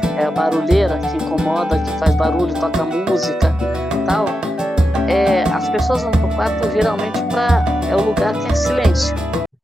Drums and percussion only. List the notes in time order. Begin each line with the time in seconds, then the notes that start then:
0.03 pandeiro, maracas, surdo
0.21 pandeiro, maracas
0.36 pandeiro
0.52 pandeiro, maracas
0.71 pandeiro, maracas, surdo
0.88 pandeiro, maracas
1.03 pandeiro
1.19 pandeiro, maracas
1.38 pandeiro, maracas, surdo
1.56 pandeiro, maracas
1.71 pandeiro, surdo
1.87 pandeiro, maracas
2.06 pandeiro, maracas, surdo
2.24 pandeiro, maracas
2.39 pandeiro
2.55 pandeiro, maracas
2.74 pandeiro, tamborim, maracas, surdo
2.92 pandeiro, maracas
3.07 pandeiro, tamborim
3.23 pandeiro, maracas
3.42 pandeiro, tamborim, maracas, surdo
3.59 pandeiro, maracas
3.75 pandeiro
3.91 pandeiro, tamborim, maracas
4.10 pandeiro, maracas, surdo
4.27 pandeiro, tamborim, maracas
4.43 pandeiro, tamborim
4.59 pandeiro, maracas
4.77 pandeiro, maracas, surdo
4.95 pandeiro, tamborim, maracas
5.10 pandeiro
5.27 pandeiro, tamborim, maracas
5.46 pandeiro, tamborim, maracas, surdo
5.63 pandeiro, maracas
5.79 pandeiro, tamborim, maracas, surdo
5.95 pandeiro, maracas
6.13 pandeiro, tamborim, maracas, surdo
6.31 pandeiro, maracas
6.46 pandeiro, maracas
6.63 pandeiro, tamborim, maracas
6.81 pandeiro, maracas, surdo
6.99 pandeiro, tamborim, maracas
7.14 pandeiro, tamborim, maracas
7.30 pandeiro, maracas
7.49 pandeiro, maracas, surdo
7.67 pandeiro, tamborim, maracas
7.82 pandeiro, maracas
7.98 pandeiro, tamborim, maracas
8.17 pandeiro, tamborim, maracas, surdo
8.35 pandeiro, maracas
8.49 pandeiro, tamborim, surdo
8.66 pandeiro, maracas
8.85 pandeiro, tamborim, maracas, surdo
9.02 pandeiro, maracas
9.17 pandeiro, maracas
9.33 pandeiro, tamborim, maracas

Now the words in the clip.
é a barulheira, que incomoda, que faz barulho, toca música, tal, é, as pessoas vão para o quarto geralmente para é o lugar que é silêncio.